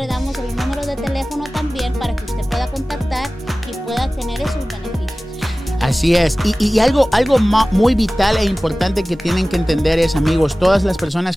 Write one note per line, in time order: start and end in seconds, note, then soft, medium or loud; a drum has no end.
0.01 mid tom medium
0.10 1.74 D#1 medium
0.10 11.08 D#3 medium
0.10 7.81 A#3 medium
0.10 0.23 D#4 loud
0.10 7.84 F#4 medium
0.10 kick loud
0.10 crash loud
0.10 shaker medium
0.25 shaker medium
0.35 0.48 A#4 medium
0.35 finger snap medium
0.35 open hi-hat medium
0.35 shaker medium
0.49 mid tom medium
0.49 shaker medium
0.59 0.72 D#5 loud
0.59 kick loud
0.59 clap loud
0.59 shaker medium
0.73 finger snap medium
0.73 shaker medium
0.83 mid tom medium
0.83 open hi-hat medium
0.83 shaker medium
0.97 1.03 A#3 loud
0.97 shaker medium
1.07 1.20 D#4 loud
1.07 finger snap medium
1.07 kick loud
1.07 shaker soft
1.22 1.27 A#4 medium
1.22 shaker medium
1.31 open hi-hat medium
1.31 shaker medium
1.46 finger snap medium
1.46 shaker soft
1.55 kick loud
1.55 clap loud
1.55 shaker medium
1.70 1.79 C#4 medium
1.70 shaker medium
1.79 1.96 A#1 medium
1.79 1.88 F#4 medium
1.79 finger snap medium
1.79 open hi-hat medium
1.79 shaker medium
1.94 2.00 A#3 medium
1.94 shaker medium
2.04 2.21 D#1 loud
2.04 2.17 D#4 loud
2.04 kick loud
2.04 shaker medium
2.18 finger snap medium
2.18 shaker medium
2.28 3.67 F#1 loud
2.28 2.41 A#4 medium
2.28 open hi-hat medium
2.28 shaker loud
2.42 mid tom medium
2.42 shaker medium
2.52 2.65 D#5 loud
2.52 finger snap loud
2.52 kick loud
2.52 clap medium
2.52 shaker medium
2.67 shaker medium
2.76 mid tom medium
2.76 open hi-hat medium
2.76 shaker medium
2.90 2.96 A#3 loud
2.90 finger snap medium
2.90 shaker medium
3.01 3.14 D#4 medium
3.01 kick loud
3.01 shaker medium
3.15 3.20 A#4 medium
3.15 shaker loud
3.25 finger snap medium
3.25 mid tom medium
3.25 open hi-hat loud
3.25 shaker medium
3.39 shaker medium
3.49 kick loud
3.49 clap loud
3.49 shaker medium
3.63 3.73 C#4 medium
3.63 finger snap medium
3.63 shaker medium
3.73 3.81 F#4 medium
3.73 open hi-hat medium
3.73 shaker medium
3.87 3.93 A#3 loud
3.87 shaker medium
3.97 5.61 D#1 medium
3.97 4.10 D#4 loud
3.97 finger snap loud
3.97 kick loud
3.97 shaker loud
4.12 shaker medium
4.22 4.35 A#4 medium
4.22 open hi-hat medium
4.22 shaker medium
4.36 finger snap medium
4.36 mid tom medium
4.36 shaker loud
4.46 4.59 D#5 loud
4.46 kick loud
4.46 clap loud
4.46 shaker medium
4.61 shaker medium
4.70 finger snap loud
4.70 mid tom medium
4.70 open hi-hat medium
4.70 shaker medium
4.84 4.90 A#3 loud
4.84 shaker medium
4.94 5.07 D#4 loud
4.94 kick loud
4.94 shaker medium
5.08 5.14 A#4 medium
5.08 finger snap medium
5.08 shaker loud
5.18 open hi-hat medium
5.18 shaker medium
5.33 shaker medium
5.43 finger snap medium
5.43 kick loud
5.43 clap medium
5.43 shaker loud
5.57 5.66 C#4 medium
5.57 shaker medium
5.67 5.83 A#1 medium
5.67 5.75 F#4 medium
5.67 open hi-hat medium
5.67 shaker loud
5.81 5.87 A#3 loud
5.81 finger snap medium
5.81 shaker medium
5.91 6.08 D#1 medium
5.91 6.04 D#4 loud
5.91 kick loud
5.91 shaker loud
6.06 shaker medium
6.15 7.52 F#1 loud
6.15 6.28 A#4 medium
6.15 finger snap medium
6.15 open hi-hat medium
6.15 shaker loud
6.29 mid tom medium
6.29 shaker medium
6.39 6.52 D#5 loud
6.39 kick loud
6.39 clap loud
6.39 shaker medium
6.53 finger snap medium
6.53 shaker medium
6.63 mid tom medium
6.63 open hi-hat medium
6.63 shaker medium
6.78 6.83 A#3 loud
6.78 shaker medium
6.88 7.01 D#4 loud
6.88 finger snap medium
6.88 kick loud
6.88 shaker medium
7.02 7.07 A#4 medium
7.02 shaker loud
7.12 mid tom medium
7.12 open hi-hat medium
7.12 shaker medium
7.26 finger snap medium
7.26 shaker medium
7.36 kick loud
7.36 clap loud
7.36 shaker medium
7.50 7.57 A#1 medium
7.50 7.60 C#4 medium
7.50 shaker medium
7.60 7.77 D#1 loud
7.60 7.68 F#4 medium
7.60 finger snap medium
7.60 open hi-hat medium
7.60 shaker loud
7.75 7.80 A#3 loud
7.75 shaker medium
7.84 9.48 D#1 medium
7.84 11.08 G#3 medium
7.84 7.97 D#4 loud
7.84 11.08 A#4 medium
7.84 kick loud
7.84 shaker medium
7.99 shaker medium
8.09 8.22 A#4 medium
8.09 finger snap medium
8.09 open hi-hat medium
8.09 djembe slap medium
8.09 shaker medium
8.23 mid tom medium
8.23 djembe slap loud
8.23 djembe tone medium
8.23 shaker medium
8.33 8.46 D#5 loud
8.33 kick loud
8.33 clap loud
8.33 shaker medium
8.47 finger snap medium
8.47 shaker medium
8.57 mid tom medium
8.57 open hi-hat medium
8.57 djembe slap medium
8.57 shaker medium
8.71 8.77 A#3 loud
8.71 djembe tone medium
8.71 shaker medium
8.80 8.94 D#4 loud
8.80 finger snap medium
8.80 kick loud
8.80 djembe tone medium
8.80 shaker medium
8.96 9.01 A#4 medium
8.96 shaker loud
9.05 open hi-hat medium
9.05 shaker medium
9.20 finger snap medium
9.20 shaker medium
9.30 kick loud
9.30 clap loud
9.30 shaker medium
9.44 9.54 C#4 medium
9.44 djembe tone medium
9.44 shaker medium
9.54 9.71 A#1 medium
9.54 9.62 F#4 medium
9.54 finger snap medium
9.54 open hi-hat medium
9.54 djembe slap medium
9.54 djembe tone medium
9.54 shaker loud
9.68 9.74 A#3 loud
9.68 shaker medium
9.78 9.95 D#1 medium
9.78 9.91 D#4 loud
9.78 kick loud
9.78 shaker medium
9.92 finger snap medium
9.92 shaker medium
10.02 11.08 F#1 loud
10.02 10.15 A#4 medium
10.02 open hi-hat medium
10.02 shaker medium
10.16 mid tom medium
10.16 djembe slap loud
10.16 djembe tone medium
10.16 shaker medium
10.27 10.40 D#5 loud
10.27 finger snap medium
10.27 kick loud
10.27 clap loud
10.27 shaker soft
10.41 shaker medium
10.51 mid tom medium
10.51 open hi-hat medium
10.51 djembe slap medium
10.51 shaker soft
10.64 10.71 A#3 loud
10.64 finger snap medium
10.64 djembe tone medium
10.64 shaker medium
10.75 10.88 D#4 loud
10.75 kick loud
10.75 shaker soft
10.89 10.95 A#4 medium
10.89 djembe tone medium
10.89 shaker medium
10.99 finger snap medium
10.99 mid tom loud
10.99 open hi-hat medium
10.99 shaker medium